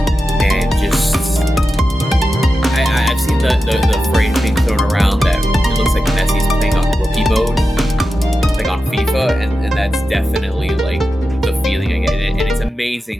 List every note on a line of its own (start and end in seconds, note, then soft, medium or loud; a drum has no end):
0.00 0.07 D#3 loud
0.00 8.60 D#3 medium
0.00 0.28 G3 medium
0.00 0.50 A#3 loud
0.00 0.93 D4 medium
0.00 0.71 D#4 loud
0.00 1.75 D5 medium
0.00 1.75 G5 medium
0.07 0.39 D#1 loud
0.07 0.91 D#3 medium
0.07 0.67 A5 loud
0.07 0.38 A#5 loud
0.07 kick loud
0.07 closed hi-hat medium
0.19 closed hi-hat medium
0.28 1.13 G3 medium
0.28 closed hi-hat loud
0.40 0.63 D#1 loud
0.40 0.48 A5 medium
0.40 kick loud
0.40 closed hi-hat medium
0.50 1.57 A#3 medium
0.50 0.67 C6 medium
0.50 closed hi-hat medium
0.61 0.71 D1 loud
0.61 closed hi-hat medium
0.71 1.13 D#1 loud
0.71 1.35 D#4 medium
0.71 0.92 G5 medium
0.71 1.12 A#5 medium
0.71 kick medium
0.71 open hi-hat medium
0.93 1.79 D#3 medium
0.93 snare loud
0.93 clap loud
0.93 closed hi-hat medium
1.04 closed hi-hat medium
1.14 1.56 A#1 loud
1.14 1.79 G3 medium
1.14 1.55 D6 medium
1.14 kick loud
1.14 snare medium
1.14 clap medium
1.14 closed hi-hat medium
1.26 closed hi-hat medium
1.36 1.79 D#4 loud
1.36 1.56 F5 medium
1.36 closed hi-hat medium
1.47 closed hi-hat medium
1.57 1.78 D#1 loud
1.57 1.79 D4 medium
1.57 1.78 D#5 medium
1.57 1.74 D#6 medium
1.57 kick medium
1.57 closed hi-hat medium
1.63 closed hi-hat medium
1.69 closed hi-hat medium
1.74 closed hi-hat soft
1.79 2.02 C2 loud
1.79 2.63 C3 loud
1.79 5.18 A#4 medium
1.79 5.18 C5 medium
1.79 2.60 C6 loud
1.79 2.10 C6 loud
1.79 kick loud
1.79 closed hi-hat medium
1.90 closed hi-hat medium
2.00 2.11 C3 medium
2.00 2.84 D#3 medium
2.00 closed hi-hat loud
2.11 2.34 C2 loud
2.11 2.19 G5 medium
2.11 kick loud
2.11 closed hi-hat medium
2.21 3.29 G3 medium
2.21 2.38 A5 medium
2.21 closed hi-hat medium
2.33 2.42 C3 loud
2.33 closed hi-hat medium
2.43 3.25 C2 loud
2.43 3.06 C4 medium
2.43 2.83 A#5 medium
2.43 kick medium
2.43 closed hi-hat medium
2.64 3.49 C3 medium
2.64 3.46 A#5 loud
2.64 snare loud
2.64 clap medium
2.64 closed hi-hat medium
2.76 closed hi-hat medium
2.86 3.70 D#3 medium
2.86 3.02 C6 medium
2.86 closed hi-hat medium
2.97 closed hi-hat medium
3.07 4.13 C4 medium
3.07 3.48 C6 loud
3.07 closed hi-hat medium
3.19 closed hi-hat medium
3.28 3.49 C2 loud
3.28 4.36 A#3 medium
3.28 closed hi-hat medium
3.40 closed hi-hat soft
3.50 3.82 C2 loud
3.50 4.35 C3 loud
3.50 4.11 A5 loud
3.50 3.81 A5 loud
3.50 kick loud
3.50 closed hi-hat medium
3.61 closed hi-hat medium
3.72 4.56 D#3 medium
3.72 closed hi-hat medium
3.83 4.06 C2 loud
3.83 3.91 G5 medium
3.83 kick loud
3.83 closed hi-hat medium
3.93 5.00 G3 medium
3.93 4.10 A#5 medium
3.93 closed hi-hat medium
4.04 4.14 D#2 loud
4.04 closed hi-hat medium
4.14 4.56 C2 loud
4.14 4.77 C4 medium
4.14 4.35 G5 medium
4.14 4.55 A5 medium
4.14 kick medium
4.14 open hi-hat medium
4.35 5.22 C3 medium
4.35 snare loud
4.35 clap medium
4.35 closed hi-hat medium
4.47 closed hi-hat medium
4.57 4.92 C2 loud
4.57 5.20 D#3 medium
4.57 4.74 A#5 medium
4.57 kick medium
4.57 snare medium
4.57 clap medium
4.57 closed hi-hat medium
4.69 closed hi-hat medium
4.79 5.21 C4 medium
4.79 5.19 C6 medium
4.79 closed hi-hat medium
4.90 4.99 G2 loud
4.90 closed hi-hat medium
5.00 5.21 C2 loud
5.00 5.22 A#3 medium
5.00 kick loud
5.00 closed hi-hat medium
5.11 closed hi-hat soft
5.21 5.53 D#1 loud
5.21 6.06 D#3 loud
5.21 8.61 D5 medium
5.21 8.61 G5 medium
5.21 6.03 C6 loud
5.21 5.52 D6 loud
5.21 kick loud
5.21 closed hi-hat medium
5.33 closed hi-hat medium
5.43 6.27 G3 medium
5.43 closed hi-hat loud
5.54 5.77 D#1 loud
5.54 5.62 A5 medium
5.54 kick loud
5.54 closed hi-hat medium
5.64 6.71 A#3 medium
5.64 5.81 A#5 medium
5.64 closed hi-hat medium
5.76 5.85 G1 loud
5.76 closed hi-hat medium
5.86 6.68 D#1 loud
5.86 6.49 D#4 medium
5.86 6.26 C6 medium
5.86 kick medium
5.86 closed hi-hat medium
6.07 6.91 D#3 loud
6.07 6.89 A#5 medium
6.07 snare loud
6.07 clap medium
6.07 closed hi-hat medium
6.19 closed hi-hat medium
6.29 7.13 G3 medium
6.29 6.45 D6 medium
6.29 closed hi-hat medium
6.40 closed hi-hat medium
6.50 7.56 D#4 loud
6.50 6.90 D6 medium
6.50 closed hi-hat medium
6.62 closed hi-hat medium
6.72 6.92 D#1 loud
6.72 7.79 D4 medium
6.72 closed hi-hat medium
6.83 closed hi-hat soft
6.93 7.24 D#1 loud
6.93 7.77 D#3 medium
6.93 7.53 A5 loud
6.93 7.24 A#5 loud
6.93 kick loud
6.93 closed hi-hat medium
7.04 closed hi-hat medium
7.14 7.99 G3 medium
7.14 closed hi-hat loud
7.26 7.49 D#1 loud
7.26 7.34 A5 medium
7.26 kick loud
7.26 closed hi-hat medium
7.36 8.43 A#3 medium
7.36 7.53 C6 medium
7.36 closed hi-hat medium
7.47 7.57 D1 loud
7.47 closed hi-hat medium
7.57 7.98 D#1 loud
7.57 8.20 D#4 medium
7.57 7.78 G5 medium
7.57 7.97 A#5 medium
7.57 kick medium
7.57 open hi-hat medium
7.78 8.64 D#3 medium
7.78 snare loud
7.78 clap medium
7.78 closed hi-hat medium
7.90 closed hi-hat medium
8.00 8.41 A#1 loud
8.00 8.65 G3 medium
8.00 8.40 D6 medium
8.00 kick loud
8.00 snare loud
8.00 clap medium
8.00 closed hi-hat medium
8.11 closed hi-hat medium
8.22 8.64 D#4 loud
8.22 8.42 F5 medium
8.22 closed hi-hat medium
8.33 closed hi-hat medium
8.43 8.64 D#1 loud
8.43 8.64 D4 medium
8.43 8.63 D#5 medium
8.43 8.60 D#6 medium
8.43 kick medium
8.43 closed hi-hat medium
8.49 closed hi-hat medium
8.54 closed hi-hat medium
8.59 closed hi-hat soft
8.64 8.87 C2 loud
8.64 9.49 C3 medium
8.64 12.04 D#4 medium
8.64 12.04 C5 medium
8.64 8.95 C5 medium
8.64 12.04 G5 medium
8.86 8.97 C3 loud
8.86 9.70 D#3 medium
8.97 9.20 C2 loud
8.97 9.05 G4 medium
9.07 10.14 G3 medium
9.07 9.24 A4 medium
9.19 9.28 C3 loud
9.29 10.11 C2 loud
9.29 9.92 C4 medium
9.29 9.69 A#4 medium
9.50 10.35 C3 medium
9.71 10.56 D#3 medium
9.71 9.88 C5 medium
9.93 10.99 C4 medium
9.93 10.33 C5 medium
10.14 10.35 C2 loud
10.14 11.21 A#3 medium
10.36 10.67 C2 loud
10.36 11.20 C3 loud
10.36 10.67 A4 loud
10.57 11.41 D#3 medium
10.69 10.92 C2 loud
10.69 10.76 G4 medium
10.79 11.86 G3 medium
10.79 10.95 A#4 medium
10.90 11.00 D#2 loud
11.00 11.41 C2 loud
11.00 11.63 C4 medium
11.00 11.41 A4 medium
11.22 12.07 C3 medium
11.43 11.77 C2 loud
11.43 12.06 D#3 medium
11.43 11.60 A#4 medium
11.64 12.07 C4 medium
11.64 12.05 C5 medium
11.76 11.85 G2 loud
11.86 12.06 C2 loud
11.86 12.07 A#3 medium
12.07 12.39 D#1 loud
12.07 12.69 D#3 medium
12.07 12.69 D5 medium
12.07 12.38 D5 loud
12.07 12.69 G5 medium
12.29 12.69 G3 medium
12.40 12.63 D#1 loud
12.40 12.48 A4 medium
12.50 12.69 A#3 medium
12.50 12.67 A#4 medium
12.61 12.69 G1 loud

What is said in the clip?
man, just I, I've seen the, the the phrase being thrown around that it looks like Messi's playing on rookie mode, like on FIFA, and and that's definitely like the feeling I get, and, it, and it's amazing.